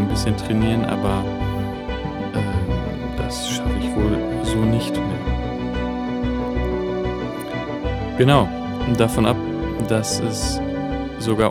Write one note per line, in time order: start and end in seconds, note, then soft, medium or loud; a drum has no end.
0.00 2.52 G3 medium
0.00 2.69 G3 medium
0.00 2.64 B3 medium
0.00 0.11 C#4 medium
0.00 2.52 D4 medium
0.00 2.65 D4 medium
0.00 2.64 B4 medium
0.00 2.65 D5 medium
0.00 2.65 G5 medium
0.10 0.17 G1 medium
0.10 0.18 G2 medium
0.10 2.36 B3 medium
0.10 0.26 B4 medium
0.10 0.42 D5 medium
0.10 taiko medium
0.27 0.33 G2 soft
0.27 0.34 A4 soft
0.27 0.34 B4 soft
0.43 0.50 G1 soft
0.43 0.49 G2 soft
0.43 0.50 B4 soft
0.43 0.75 E5 medium
0.59 0.66 G2 medium
0.59 0.75 B4 medium
0.59 taiko medium
0.75 1.39 D5 medium
0.91 0.98 G2 soft
0.91 0.99 B4 soft
1.07 1.14 G1 medium
1.07 1.14 G2 medium
1.07 1.23 B4 medium
1.07 taiko medium
1.24 1.30 G2 soft
1.24 1.31 A4 soft
1.24 1.31 B4 soft
1.39 1.46 G1 medium
1.39 1.46 G2 medium
1.39 1.71 B4 medium
1.39 1.55 B4 medium
1.39 taiko medium
1.56 1.63 G2 soft
1.56 1.63 A4 medium
1.56 1.63 B4 soft
1.72 1.79 G1 soft
1.72 1.79 G2 medium
1.72 2.04 A4 medium
1.72 1.79 B4 soft
1.88 1.95 G2 medium
1.88 2.04 B4 medium
1.88 taiko medium
2.04 2.11 G1 soft
2.04 2.11 G2 soft
2.04 2.37 G4 medium
2.04 2.11 A4 medium
2.04 2.11 B4 soft
2.04 taiko mid medium
2.20 2.27 G2 medium
2.20 2.27 B4 medium
2.20 taiko high medium
2.36 2.43 G1 medium
2.36 2.43 G2 medium
2.36 2.52 B4 medium
2.36 3.31 B4 medium
2.36 taiko mid medium
2.52 2.59 G2 medium
2.52 2.59 A4 medium
2.52 2.60 B4 medium
2.52 taiko low medium
2.69 2.75 B1 medium
2.69 2.76 B2 medium
2.69 7.85 F#3 medium
2.69 7.81 F#3 medium
2.69 7.81 B3 medium
2.69 3.94 B3 medium
2.69 7.81 D4 medium
2.69 7.81 B4 medium
2.69 2.84 B4 medium
2.69 7.81 D5 medium
2.69 7.81 F#5 medium
2.69 taiko medium
2.85 2.92 B2 medium
2.85 2.92 A4 soft
2.85 2.92 B4 soft
3.01 3.08 B1 soft
3.01 3.08 B2 soft
3.01 3.08 B4 medium
3.17 3.24 B2 medium
3.17 3.33 B4 medium
3.17 taiko medium
3.34 3.98 D5 medium
3.49 3.56 B2 medium
3.49 3.56 B4 soft
3.66 3.73 B1 medium
3.66 3.72 B2 medium
3.66 3.81 B4 medium
3.66 taiko medium
3.81 3.88 B2 medium
3.81 3.89 A4 soft
3.81 3.89 B4 medium
3.97 4.05 B1 medium
3.97 4.04 B2 medium
3.97 4.62 E4 medium
3.97 4.13 B4 medium
3.97 5.27 C#5 medium
3.97 taiko medium
4.14 4.20 B2 medium
4.14 4.22 A4 medium
4.14 4.22 B4 medium
4.30 4.37 B1 medium
4.30 4.37 B2 medium
4.30 4.37 B4 medium
4.46 4.52 B2 medium
4.46 4.61 B4 medium
4.46 taiko medium
4.62 4.70 B1 soft
4.62 4.69 B2 medium
4.62 4.84 D4 medium
4.62 4.69 A4 medium
4.62 4.69 B4 medium
4.78 4.84 B2 medium
4.78 4.86 B4 medium
4.85 5.06 D4 medium
4.95 5.01 B1 medium
4.95 5.01 B2 medium
4.95 5.10 B4 medium
5.07 5.17 B2 medium
5.07 5.28 C#4 medium
5.11 5.18 A4 medium
5.11 5.18 B4 medium
5.26 5.33 B1 medium
5.26 5.33 B2 medium
5.26 6.56 B3 medium
5.26 5.41 B4 medium
5.26 5.59 B4 medium
5.26 taiko medium
5.42 5.50 B2 medium
5.42 5.49 A4 soft
5.42 5.49 B4 soft
5.58 5.66 B1 soft
5.58 5.65 B2 medium
5.58 5.92 A4 medium
5.58 5.65 B4 soft
5.74 5.82 B2 medium
5.74 5.90 B4 medium
5.74 taiko medium
5.92 6.24 B4 medium
6.07 6.14 B2 medium
6.07 6.13 B4 medium
6.23 6.30 B1 medium
6.23 6.30 B2 medium
6.23 6.38 B4 medium
6.23 6.56 C#5 medium
6.23 taiko medium
6.39 6.46 B2 medium
6.39 6.46 A4 soft
6.39 6.46 B4 medium
6.56 6.62 B1 medium
6.56 6.62 B2 medium
6.56 7.21 F#4 loud
6.56 6.70 B4 medium
6.56 7.85 D5 medium
6.56 taiko medium
6.71 6.78 B2 soft
6.71 6.79 A4 soft
6.71 6.78 B4 medium
6.88 6.95 B1 medium
6.88 6.95 B2 medium
6.88 6.95 B4 medium
7.04 7.10 B2 medium
7.04 7.19 B4 medium
7.04 taiko medium
7.20 7.27 B1 soft
7.20 7.27 B2 medium
7.20 7.42 E4 medium
7.20 7.27 A4 medium
7.20 7.27 B4 medium
7.36 7.43 B2 soft
7.36 7.43 B4 medium
7.43 7.63 E4 medium
7.52 7.59 B1 medium
7.52 7.59 B2 medium
7.52 7.67 B4 medium
7.65 7.75 B2 soft
7.65 7.86 D4 medium
7.65 7.75 A4 medium
7.65 7.75 B4 medium
7.84 7.91 G1 medium
7.84 7.91 G2 medium
7.84 11.42 D3 medium
7.84 11.42 G3 medium
7.84 11.42 B3 medium
7.84 9.12 B3 medium
7.84 7.99 B4 medium
7.84 11.42 B4 medium
7.84 11.42 D5 medium
7.84 8.49 E5 medium
7.84 11.42 G5 medium
7.84 taiko medium
8.00 8.07 G2 soft
8.00 8.07 A4 soft
8.00 8.07 B4 soft
8.16 8.24 G1 soft
8.16 8.23 G2 soft
8.16 8.23 B4 soft
8.32 8.39 G2 medium
8.32 8.48 B4 medium
8.32 taiko medium
8.50 9.14 D5 medium
8.65 8.72 G2 soft
8.65 8.72 B4 soft
8.80 8.88 G1 medium
8.80 8.88 G2 medium
8.80 8.95 B4 medium
8.80 taiko medium
8.96 9.04 G2 soft
8.96 9.03 A4 soft
8.96 9.03 B4 soft
9.12 9.21 G1 medium
9.12 9.20 G2 medium
9.12 9.78 E4 medium
9.12 9.28 B4 medium
9.12 9.46 B4 medium
9.12 taiko medium
9.29 9.36 G2 soft
9.29 9.35 A4 soft
9.29 9.35 B4 soft
9.44 9.53 G1 soft
9.44 9.53 G2 soft
9.44 9.51 B4 soft
9.44 9.78 C#5 medium
9.61 9.69 G2 medium
9.61 9.76 B4 medium
9.61 taiko medium
9.77 9.85 G1 soft
9.77 9.85 G2 soft
9.77 10.10 D4 medium
9.77 9.84 A4 soft
9.77 9.84 B4 soft
9.77 10.42 D5 medium
9.93 10.02 G2 soft
9.93 10.00 B4 soft
10.10 10.18 G1 medium
10.10 10.17 G2 medium
10.10 10.27 B3 medium
10.10 10.24 B4 medium
10.25 10.34 G2 soft
10.25 10.41 C#4 medium
10.25 10.32 A4 soft
10.25 10.32 B4 soft
10.41 10.50 G1 medium
10.41 10.49 G2 medium
10.41 11.06 C#4 medium
10.41 10.56 B4 medium
10.41 11.42 B4 medium
10.41 taiko medium
10.58 10.66 G2 soft
10.58 10.65 A4 soft
10.58 10.64 B4 soft
10.74 10.82 G1 soft
10.74 10.82 G2 soft
10.74 10.81 B4 soft
10.90 10.98 G2 medium
10.90 11.06 B4 soft
10.90 taiko medium
11.07 11.42 B3 soft
11.22 11.30 G2 soft
11.22 11.29 B4 soft
11.38 11.42 B4 soft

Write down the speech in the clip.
ein bisschen trainieren, aber ähm, das schaffe ich wohl so nicht mehr. Genau, davon ab, dass es sogar